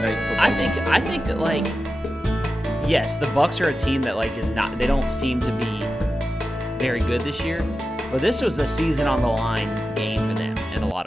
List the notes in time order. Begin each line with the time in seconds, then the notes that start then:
Already playing: A1
0.06 E3 G3 A3 C#4 E4 C#5 E5, cowbell, low agogo, claves, maracas
0.27 maracas
0.46 E3 G3 C#4 E4, cowbell, high timbale, low agogo, claves, maracas
0.60 high timbale
0.65 E2 G3 C#4 E4, cowbell, low agogo, maracas
0.86 C#4, muted steel-string acoustic guitar stroke, cowbell, low timbale, maracas
0.99 low timbale
1.05 E2 G3 A3 C#4 E4, high bongo, low agogo, claves, maracas
1.13 low timbale
1.25 D2 E3 G3 C#4 E4, cowbell, low timbale, maracas
1.39 low timbale
1.45 D4, cowbell, low bongo, low agogo, maracas
1.52 low timbale
1.64 D3 F#3 A3 E4 F#4, high bongo, high timbale, claves, maracas
1.85 E4, high timbale, maracas
2.04 F#3 A3 E4 F#4, high bongo, maracas
2.24 A1 F#3 A3 E4 F#4, high bongo, maracas
2.44 muted steel-string acoustic guitar stroke, high bongo, high timbale, claves, maracas
2.64 F#3 A3 D4 E4 F#4, high bongo, high timbale, maracas
2.84 A1 F#3 A3 E4 F#4, high bongo, low bongo, maracas
3.04 E4, high bongo, high timbale, maracas
3.23 E3 G3 A3 C#4 E4, high bongo, high timbale, claves, maracas
3.44 high timbale, maracas
3.63 E3 G3 C#4 E4, high bongo, high timbale, claves, maracas
3.82 E2 G3 A3 C#4 E4, high bongo, maracas
4.03 muted steel-string acoustic guitar stroke, high bongo, high timbale, maracas
4.22 E2 G3 C#4 E4, high bongo, high timbale, claves, maracas
4.41 D2 E3 G3 C#4 E4, high bongo, low bongo, low timbale, maracas
4.62 A4, high bongo, high timbale, maracas
4.81 D3 F#3 A3 E4 F#4, high bongo, high timbale, claves, maracas
5.02 E4, high timbale, maracas
5.21 F#3 A3 E4 F#4, high bongo, maracas
5.41 A1 F#3 A3 E4 F#4, high bongo, maracas
5.61 muted steel-string acoustic guitar stroke, high bongo, high timbale, claves, maracas
5.81 F#3 A3 D4 E4 F#4, high bongo, high timbale, maracas
6.00 A1 F#3 A3 E4 F#4, high bongo, low bongo, maracas
6.21 E4, high bongo, high timbale, maracas
6.40 E3 G3 A3 C#4 E4, high bongo, high timbale, claves, maracas
6.60 high timbale, maracas
6.80 E3 G3 C#4 E4, high bongo, high timbale, claves, maracas
6.99 E2 G3 A3 C#4 E4, high bongo, maracas
7.19 muted steel-string acoustic guitar stroke, high bongo, high timbale, maracas
7.39 E2 G3 C#4 E4, high bongo, high timbale, claves, maracas
7.59 D2 E3 G3 C#4 E4, high bongo, low bongo, low timbale, maracas
7.79 A4, high bongo, high timbale, maracas
7.98 D3 F#3 A3 E4 F#4, high bongo, high timbale, claves, maracas
8.19 E4, high timbale, maracas
8.38 F#3 A3 E4 F#4, high bongo, maracas
8.58 A1 F#3 A3 E4 F#4, high bongo, maracas
8.78 muted steel-string acoustic guitar stroke, high bongo, high timbale, claves, maracas
8.98 F#3 A3 D4 E4 F#4, high bongo, high timbale, maracas
9.17 A1 F#3 A3 E4 F#4, high bongo, low bongo, maracas
9.37 E4, high bongo, high timbale, maracas
9.56 E3 G3 A3 C#4 E4, high bongo, high timbale, claves, maracas
9.77 high timbale, maracas
9.96 E3 G3 C#4 E4, high bongo, high timbale, claves, maracas
10.16 A2 G3 A3 C#4 E4, high bongo, maracas
10.36 muted steel-string acoustic guitar stroke, high bongo, high timbale, maracas
10.56 E2 G3 C#4 E4, high bongo, high timbale, claves, maracas
10.75 D2 E3 G3 C#4 E4, high bongo, low bongo, maracas